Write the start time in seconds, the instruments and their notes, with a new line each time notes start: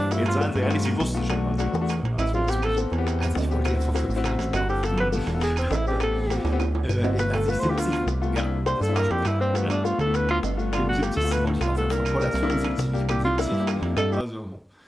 Already playing: analog synth bass G2
0.00 tenor saxophone D4
0.11 grand piano A3 B3 F4, tenor saxophone E4, high bongo, high timbale, maracas
0.26 tenor saxophone F4, high timbale, claves
0.41 grand piano A3 B3 F4, high bongo, maracas
0.55 analog synth bass G2, high timbale, maracas
0.62 grand piano A3 B3 F4
0.70 high bongo, high timbale, maracas
0.85 high timbale, claves
1.00 analog synth bass B1, high bongo, low bongo, maracas
1.14 grand piano A3 B3 F4, maracas
1.29 grand piano A3 D4 F#4, high bongo, high timbale, claves, maracas
1.45 high bongo
1.58 grand piano A3 D4 F#4, high bongo, high timbale, maracas
1.73 analog synth bass E2, high bongo, maracas
1.81 grand piano A3 D4 F#4
1.89 high bongo, high timbale, claves, maracas
2.03 analog synth bass A#1, low bongo, high timbale
2.18 analog synth bass A1, tenor saxophone E4, high timbale, low timbale, claves, maracas
2.33 grand piano C4 D4 G#4, tenor saxophone F4, low bongo, maracas
2.47 grand piano B3 C4 G4, tenor saxophone G4, high bongo, high timbale, maracas
2.62 tenor saxophone A4, high timbale, claves, maracas
2.76 grand piano B3 C4 A4, high bongo, maracas
2.91 analog synth bass E2, high timbale, maracas
2.98 grand piano B3 C4 G4
3.07 high bongo, high timbale, maracas
3.21 high timbale, claves, maracas
3.35 analog synth bass D2, high bongo, low bongo, low timbale, maracas
3.51 grand piano B3 C4 G4, maracas
3.65 grand piano C4 E4 F#4, high bongo, high timbale, claves, maracas
3.80 high bongo, maracas
3.94 grand piano C4 E4 F#4, high bongo, high timbale, maracas
4.09 analog synth bass A1, high bongo, maracas
4.16 grand piano C4 E4 F#4
4.24 high bongo, high timbale, claves, maracas
4.38 analog synth bass A1, high bongo, high timbale, maracas
4.53 analog synth bass G1, tenor saxophone F#4, high bongo, low bongo, high timbale, low timbale, claves, maracas
4.68 grand piano C4 E4 A4, tenor saxophone G4, maracas
4.83 grand piano B3 F4 A4, tenor saxophone A4, high bongo, high timbale, maracas
4.98 tenor saxophone B4, high timbale, claves
5.12 grand piano B3 F4 A4, high bongo, maracas
5.27 analog synth bass E1, high timbale, maracas
5.34 grand piano B3 F4 A4
5.41 tenor saxophone G#4, high bongo, high timbale, maracas
5.56 tenor saxophone C4, high timbale, claves, maracas
5.71 analog synth bass A1, tenor saxophone E4, high bongo, low bongo, low timbale, maracas
5.86 grand piano C4 D4 G#4, tenor saxophone G4, maracas
6.00 grand piano B3 C4 G4, tenor saxophone A4, high bongo, high timbale, claves, maracas
6.16 high bongo
6.30 grand piano B3 C4 G4, high bongo, high timbale, maracas
6.44 analog synth bass D2, high bongo, high timbale, maracas
6.52 grand piano B3 C4 G4
6.60 high bongo, high timbale, claves, maracas
6.75 low bongo, high timbale
6.89 analog synth bass G1, low bongo, claves, maracas
7.03 grand piano C4 E4 F#4, low bongo, low timbale, maracas
7.19 grand piano A3 B3 F4, tenor saxophone B4, high bongo, high timbale, maracas
7.33 tenor saxophone A4, high timbale, claves
7.48 grand piano A3 B3 F4, tenor saxophone B4, high bongo, maracas
7.59 analog synth bass D2, tenor saxophone C5, maracas
7.63 high timbale
7.70 grand piano A3 B3 F4, tenor saxophone G4
7.78 tenor saxophone F4, high bongo, high timbale, maracas
7.92 high timbale, claves
8.06 analog synth bass C2, high bongo, low bongo, maracas
8.22 grand piano A3 B3 F4, maracas
8.36 grand piano A#3 D4 E4, high bongo, high timbale, claves, maracas
8.52 high bongo
8.66 grand piano A#3 D4 G4, tenor saxophone C5, high bongo, high timbale, maracas
8.81 analog synth bass G2, tenor saxophone A4, high bongo, maracas
8.88 grand piano A#3 D4 E4
8.96 tenor saxophone A#4, high bongo, high timbale, claves, maracas
9.10 analog synth bass F2, tenor saxophone G4, high bongo, high timbale
9.25 analog synth bass G2, tenor saxophone E4, high bongo, low bongo, high timbale, claves, maracas
9.39 grand piano A#3 D4 G4, tenor saxophone C4, maracas
9.53 grand piano A3 B3 F4, tenor saxophone B3, high bongo, high timbale, maracas
9.70 tenor saxophone D4, high timbale, claves, maracas
9.84 grand piano A3 B3 F4, tenor saxophone F4, high bongo, maracas
9.99 analog synth bass D2, tenor saxophone A4, high timbale, maracas
10.06 grand piano A3 B3 E4
10.14 tenor saxophone B4, high bongo, high timbale, maracas
10.29 tenor saxophone F4, high timbale, claves
10.43 analog synth bass G1, high bongo, low bongo, low timbale, maracas
10.57 grand piano A3 B3 F4, maracas
10.72 grand piano A3 B3 D4, tenor saxophone F4, high bongo, high timbale, claves, maracas
10.87 tenor saxophone F#4, high bongo
11.02 grand piano A3 B3 F4, tenor saxophone G4, high bongo, high timbale, maracas
11.16 analog synth bass D2, tenor saxophone A4, high bongo, maracas
11.24 grand piano A3 B3 F4
11.31 tenor saxophone B4, high bongo, high timbale, claves, maracas
11.46 tenor saxophone D4, high bongo, high timbale
11.61 analog synth bass C2, tenor saxophone F4, high bongo, low bongo, high timbale, claves, maracas
11.75 grand piano A3 B3 F4, tenor saxophone A4, maracas
11.90 grand piano A#3 D4 E4, tenor saxophone A#4, high bongo, high timbale, maracas
12.05 high timbale, claves, maracas
12.20 grand piano A#3 D4 G4, high bongo, maracas
12.34 analog synth bass C2, high timbale, maracas
12.42 grand piano A#3 D4 E4
12.50 high bongo, high timbale, maracas
12.64 high timbale, claves
12.78 analog synth bass C2, high bongo, low bongo, maracas
12.93 grand piano A#3 D4 G4, maracas
13.09 grand piano A#3 D4 E4, tenor saxophone G4, high bongo, high timbale, claves, maracas
13.24 tenor saxophone F4, high bongo
13.37 grand piano A#3 D4 E4, tenor saxophone E4, high bongo, high timbale, maracas
13.52 analog synth bass G2, high bongo, maracas
13.59 grand piano A#3 D4 G4
13.67 high bongo, high timbale, claves, maracas
13.82 analog synth bass F2, high bongo, high timbale
13.96 analog synth bass G2, tenor saxophone A4, high bongo, low bongo, high timbale, low timbale, claves, maracas
14.10 grand piano A#3 D4 E4, tenor saxophone G4, maracas